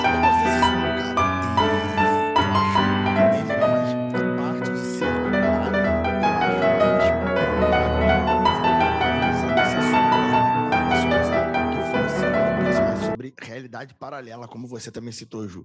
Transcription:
0.04 0.43 E2 medium
0.04 0.24 G5 loud
0.23 0.63 A5 loud
0.45 0.79 B3 medium
0.45 0.79 E4 medium
0.45 0.79 G4 medium
0.62 1.18 B5 loud
0.83 1.16 B3 medium
0.83 1.16 E4 medium
0.83 1.16 G4 medium
1.17 1.58 F#2 medium
1.17 1.58 D6 loud
1.57 1.96 A3 medium
1.57 1.96 D4 medium
1.57 1.96 A4 medium
1.57 1.99 B5 loud
1.98 2.34 A3 medium
1.98 2.35 D4 medium
1.98 2.35 A4 medium
1.98 2.37 A5 loud
2.36 2.77 G2 medium
2.36 2.57 B5 loud
2.55 2.76 C6 loud
2.75 3.14 B3 medium
2.75 3.15 D4 medium
2.75 3.15 G4 medium
2.75 3.07 B5 loud
3.06 3.18 G5 medium
3.16 3.61 A2 medium
3.16 3.58 A3 medium
3.16 3.59 C4 medium
3.16 3.59 E4 medium
3.16 3.50 E5 loud
3.50 3.62 D5 medium
3.61 4.11 B2 medium
3.61 4.59 D#5 medium
4.14 4.56 F#3 medium
4.14 4.56 B3 medium
4.14 4.56 B4 medium
4.61 4.99 F#3 soft
4.61 4.99 B3 medium
4.61 4.99 B4 medium
5.01 5.22 E1 medium
5.01 5.22 E2 medium
5.01 5.24 B4 medium
5.25 5.43 G3 soft
5.25 5.43 B3 soft
5.25 5.43 B4 medium
5.33 5.44 D5 medium
5.43 5.64 E1 medium
5.43 5.64 E2 medium
5.43 5.74 E5 medium
5.65 5.83 G3 soft
5.65 5.83 B3 soft
5.65 5.83 B4 medium
5.74 5.84 D5 medium
5.84 6.04 E1 medium
5.84 6.04 E2 medium
5.84 6.04 E5 medium
6.04 6.22 G3 soft
6.04 6.22 B3 soft
6.04 6.22 B4 soft
6.04 6.23 G5 medium
6.23 6.42 E1 medium
6.23 6.42 E2 medium
6.23 6.42 G#5 loud
6.41 6.60 F#3 medium
6.41 6.61 C#4 medium
6.41 6.61 A#4 medium
6.41 6.61 F#5 loud
6.62 6.82 E1 medium
6.62 6.82 E2 medium
6.62 6.82 E5 loud
6.80 6.99 F#3 soft
6.80 6.99 C#4 medium
6.80 7.00 A#4 medium
6.80 7.00 D#5 loud
7.00 7.19 E1 medium
7.00 7.19 E2 medium
7.00 7.28 E5 loud
7.21 7.36 F#3 soft
7.21 7.37 C#4 soft
7.21 7.37 A#4 soft
7.27 7.36 C#5 medium
7.36 7.56 D#1 medium
7.36 7.56 D#2 medium
7.36 7.64 B4 loud
7.56 7.73 F#3 medium
7.56 7.73 B3 soft
7.56 7.73 A4 medium
7.62 7.73 D#5 medium
7.72 7.93 D#1 medium
7.72 7.93 D#2 medium
7.72 8.03 F#5 loud
7.94 8.11 F#3 medium
7.94 8.11 B3 medium
7.94 8.11 A4 medium
8.01 8.12 E5 medium
8.09 8.29 D#1 medium
8.09 8.29 D#2 medium
8.09 8.29 F#5 loud
8.27 8.46 F#3 soft
8.27 8.46 B3 soft
8.27 8.46 A4 soft
8.27 8.46 A5 medium
8.45 8.65 E1 medium
8.45 8.65 E2 medium
8.45 8.65 B5 loud
8.64 8.83 E3 medium
8.64 8.83 B3 medium
8.64 8.84 G4 medium
8.64 8.84 A5 loud
8.80 9.03 E1 medium
8.80 9.03 E2 medium
8.80 9.03 G5 loud
9.01 9.21 E3 medium
9.01 9.21 B3 medium
9.01 9.22 G4 medium
9.01 9.22 F#5 loud
9.22 9.41 E1 medium
9.22 9.41 E2 medium
9.22 9.49 G5 loud
9.41 9.57 E3 medium
9.41 9.57 B3 soft
9.41 9.58 G4 medium
9.49 9.58 E5 medium
9.57 9.76 B1 medium
9.57 9.76 B2 medium
9.57 9.94 F#5 loud
9.76 9.93 D#3 medium
9.76 9.94 B3 medium
9.76 9.94 A4 medium
9.93 10.15 B1 medium
9.93 10.15 B2 medium
9.93 10.14 A5 loud
10.12 10.32 D#3 medium
10.12 10.32 B3 medium
10.12 10.33 A4 medium
10.12 10.33 B5 loud
10.33 10.53 B1 medium
10.33 10.54 B2 medium
10.33 10.72 A5 loud
10.54 10.71 D#3 soft
10.54 10.71 B3 soft
10.54 10.72 A4 medium
10.72 10.92 E1 medium
10.72 10.92 E2 medium
10.72 10.92 G5 loud
10.91 11.11 E3 medium
10.91 11.11 B3 medium
10.91 11.12 G4 medium
10.91 11.12 F#5 loud
11.11 11.33 E1 medium
11.11 11.33 E2 medium
11.11 11.33 D5 loud
11.32 11.52 E3 soft
11.32 11.53 B3 soft
11.32 11.53 G4 medium
11.32 11.53 E5 medium
11.54 11.74 E1 medium
11.54 11.74 E2 medium
11.54 11.93 G5 loud
11.76 11.93 E3 soft
11.76 11.93 B3 soft
11.76 11.93 G4 soft
11.94 12.13 D1 medium
11.94 12.13 D2 medium
11.94 12.23 B4 medium
12.15 12.33 F#3 soft
12.15 12.33 B3 medium
12.15 12.33 F#4 medium
12.23 12.33 D5 medium
12.34 12.55 D1 medium
12.34 12.55 D2 medium
12.34 12.65 E5 loud
12.56 12.74 F#3 soft
12.56 12.75 B3 soft
12.56 12.75 F#4 soft
12.66 12.76 D5 medium
12.75 12.98 C1 medium
12.75 12.97 C2 medium
12.75 13.15 E5 medium
13.00 13.15 E3 soft
13.00 13.15 A3 soft
13.00 13.15 A4 soft

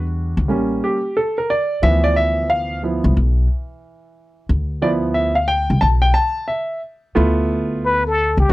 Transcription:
0.00 0.33 E2 medium
0.00 0.45 G3 soft
0.00 0.45 D4 soft
0.00 0.46 F#4 medium
0.37 0.49 D2 medium
0.48 0.79 A1 loud
0.48 0.97 G3 medium
0.48 0.97 A#3 medium
0.48 0.97 C#4 medium
0.84 1.14 G4 medium
1.17 1.36 A4 medium
1.38 1.50 A#4 medium
1.50 1.84 D5 medium
1.82 3.00 D2 loud
1.82 4.46 E3 medium
1.82 2.81 F3 medium
1.82 2.82 B3 medium
1.82 2.05 E5 loud
2.04 2.15 D5 medium
2.16 2.47 E5 loud
2.50 2.81 F5 loud
2.83 3.13 F3 soft
2.83 3.13 B3 soft
2.83 3.14 E4 medium
3.04 3.15 C2 medium
3.17 3.46 B1 medium
4.49 5.66 D2 medium
4.82 5.30 F3 medium
4.82 5.30 B3 medium
4.82 5.30 E4 medium
4.82 4.90 D5 medium
5.14 5.37 E5 medium
5.35 5.49 F5 medium
5.48 5.83 G5 loud
5.70 5.81 C2 medium
5.81 6.12 B1 loud
5.81 5.86 A5 loud
6.02 6.15 G5 loud
6.14 6.49 A5 loud
6.48 6.80 E5 medium
7.15 8.33 D2 medium
7.15 8.00 A3 medium
7.15 8.01 B3 medium
7.15 8.01 E4 medium
7.15 8.01 F4 medium
7.86 8.04 B4 loud
8.07 8.36 A4 medium
8.37 8.48 C2 medium
8.37 8.53 G4 medium
8.49 8.53 B1 loud
8.49 8.53 A3 medium
8.49 8.53 C4 medium

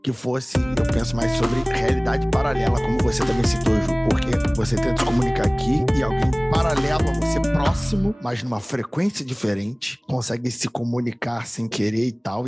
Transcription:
0.55 0.76 F1 loud
0.55 0.74 C4 loud
0.55 kick loud
0.55 closed hi-hat medium
0.77 1.84 E1 loud
0.77 0.96 D4 medium
0.77 kick loud
0.77 closed hi-hat medium
0.85 closed hi-hat medium
0.89 kick loud
0.89 closed hi-hat medium
0.99 closed hi-hat medium
1.22 1.41 E4 medium
1.22 closed hi-hat medium
1.44 1.63 F4 medium
1.44 snare loud
1.44 clap medium
1.44 closed hi-hat medium
1.66 2.29 G4 medium
1.66 closed hi-hat medium
1.88 2.31 A1 loud
1.88 kick medium
1.88 closed hi-hat medium
2.33 2.65 F1 loud
2.33 2.52 A4 loud
2.33 kick loud
2.33 closed hi-hat medium
2.55 2.74 G4 medium
2.67 2.98 F1 loud
2.67 kick loud
2.77 3.19 A4 medium
2.77 closed hi-hat medium
2.99 3.42 F1 loud
2.99 kick medium
2.99 closed hi-hat medium
3.21 3.41 G4 medium
3.21 snare loud
3.21 clap medium
3.21 closed hi-hat medium
3.44 3.65 F1 loud
3.44 3.63 F4 medium
3.44 kick loud
3.44 closed hi-hat medium
3.50 closed hi-hat medium
3.56 closed hi-hat medium
3.61 closed hi-hat medium
3.66 4.09 F1 loud
3.66 3.85 E4 medium
3.66 kick medium
3.66 closed hi-hat medium
3.88 4.08 E4 medium
3.88 closed hi-hat medium
4.11 4.32 F1 loud
4.11 4.30 C4 loud
4.11 kick loud
4.11 closed hi-hat medium
4.33 4.44 F1 loud
4.33 4.52 D4 medium
4.33 kick loud
4.33 closed hi-hat medium
4.40 closed hi-hat medium
4.45 5.40 F1 loud
4.45 kick loud
4.45 closed hi-hat medium
4.55 closed hi-hat medium
4.77 4.96 E4 medium
4.77 closed hi-hat medium
4.99 5.19 F4 medium
4.99 snare loud
4.99 clap medium
4.99 closed hi-hat medium
5.22 5.84 G4 medium
5.22 closed hi-hat medium
5.44 5.79 F1 loud
5.44 kick medium
5.44 closed hi-hat medium
5.78 5.88 C3 loud
5.88 6.21 F1 loud
5.88 6.08 A4 loud
5.88 kick loud
5.88 closed hi-hat medium
6.11 6.30 G4 medium
6.22 6.54 F1 loud
6.22 kick loud
6.33 6.75 A4 medium
6.33 closed hi-hat medium
6.55 6.98 F1 loud
6.55 kick medium
6.55 closed hi-hat soft
6.55 open hi-hat medium
6.62 closed hi-hat medium
6.70 closed hi-hat medium
6.77 6.97 G4 medium
6.77 snare loud
6.77 clap medium
6.77 closed hi-hat medium
6.99 7.63 A1 loud
6.99 7.19 F4 medium
6.99 kick medium
6.99 closed hi-hat medium
7.07 closed hi-hat medium
7.14 closed hi-hat soft
7.22 7.41 E4 medium
7.22 closed hi-hat medium
7.44 7.63 D4 medium
7.44 closed hi-hat medium
7.66 8.07 F1 loud
7.66 kick loud
7.66 clap medium
7.66 floor tom loud

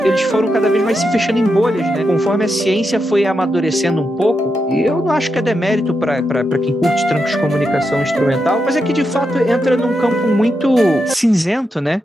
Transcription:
0.00 0.32 C5 medium
0.00 0.46 G5 medium
0.30 0.63 C4 medium
0.30 0.48 A4 medium
0.30 0.79 D5 medium
0.47 0.98 G4 loud
0.47 0.62 E5 medium
0.63 0.96 E5 medium
0.63 0.78 G5 medium
0.80 1.12 G5 medium
0.96 1.29 F3 medium
0.96 1.32 F5 medium
1.30 1.47 A4 medium
1.46 1.78 F3 medium
1.46 1.62 G4 medium
1.62 1.81 A4 medium
1.78 1.94 C4 medium
1.78 1.98 F5 medium
1.96 2.60 G4 medium
2.26 2.59 G3 medium
2.26 2.76 A4 medium
2.43 2.59 B4 medium
2.60 2.92 B4 medium
2.60 2.75 D5 medium
2.76 3.09 D5 medium
2.92 3.25 C4 medium
3.25 3.74 G5 medium
3.41 3.74 C4 medium
3.73 4.06 G4 medium
3.90 4.39 G5 medium
4.22 4.55 G4 medium
4.22 4.71 D5 medium
4.39 4.54 E5 medium
4.55 4.88 E5 medium
4.55 4.70 G5 medium
4.71 5.04 G5 medium
4.88 5.21 E3 medium
5.20 5.69 B4 medium
5.36 5.69 E3 medium
5.69 6.02 B3 medium
5.86 6.35 B4 medium
6.18 6.51 B3 medium
6.35 6.50 G4 medium
6.51 6.84 G4 medium
6.51 6.66 B4 medium
6.67 7.00 B4 medium
6.83 7.17 G3 medium
6.83 7.18 F5 loud
7.17 7.66 D5 medium
7.17 7.35 E5 loud
7.33 7.66 G3 medium
7.33 7.49 D5 loud
7.50 7.67 D5 medium
7.66 7.83 D4 medium
7.66 7.84 F5 medium
7.82 8.18 E5 loud
7.82 8.32 G5 medium
8.15 8.48 C4 medium
8.15 8.32 C5 medium
8.15 8.64 D5 medium
8.32 8.83 B4 medium
8.32 8.48 E5 medium
8.49 8.81 E5 medium
8.49 8.64 G5 medium
8.65 8.97 G5 medium
8.81 9.14 F3 medium
8.81 9.15 A4 medium
9.14 9.32 C5 medium
9.14 9.63 C5 medium
9.30 9.62 F3 medium
9.30 9.46 B4 medium
9.47 9.65 C5 medium
9.62 9.79 C4 medium
9.62 9.80 A4 medium
9.79 10.44 B4 medium
9.79 10.28 D5 medium
10.11 10.44 G3 medium
10.11 10.60 A4 medium
10.28 10.43 B4 medium
10.44 10.77 B4 medium
10.44 10.59 D5 medium
10.61 10.93 D5 medium
10.77 11.09 C4 medium
10.77 11.12 D5 loud
11.09 11.14 C5 loud
11.09 11.14 G5 medium

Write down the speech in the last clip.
Eles foram cada vez mais se fechando em bolhas, né? Conforme a ciência foi amadurecendo um pouco, e eu não acho que é demérito para quem curte trancos de comunicação instrumental, mas é que de fato entra num campo muito cinzento, né?